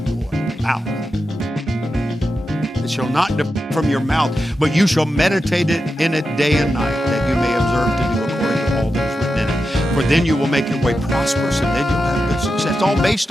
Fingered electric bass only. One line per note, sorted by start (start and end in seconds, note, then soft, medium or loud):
0.07 0.19 A#2 medium
0.32 0.45 D#3 medium
0.59 1.05 A#2 medium
1.13 1.36 G#2 loud
1.68 1.91 A#2 medium
1.95 2.17 A#2 medium
2.22 2.34 A#2 medium
2.49 2.62 D#3 medium
2.76 3.21 A#2 medium
3.29 3.52 G#2 loud
3.83 4.06 A#2 medium
4.10 4.33 A#2 loud
4.37 4.50 A#2 medium
4.64 4.77 D#3 medium
4.91 5.37 A#2 medium
5.45 5.68 G#2 loud
6.52 6.65 A#1 medium
6.67 6.90 A#1 medium
7.20 7.31 A#1 medium
7.33 7.46 A#1 medium
7.60 7.83 A#1 loud
7.86 8.09 A#1 medium
8.67 8.80 A#1 loud
8.82 9.05 A#1 medium
9.36 9.46 A#1 medium
9.48 9.61 A#1 loud
9.75 9.97 A#1 loud
10.04 10.26 A#1 medium
10.83 10.95 A#1 medium
10.98 11.20 A#1 medium
11.51 11.61 A#1 loud
11.63 11.75 A#1 loud
11.89 12.12 A#1 loud
12.17 12.39 A#1 medium
12.97 13.10 A#1 medium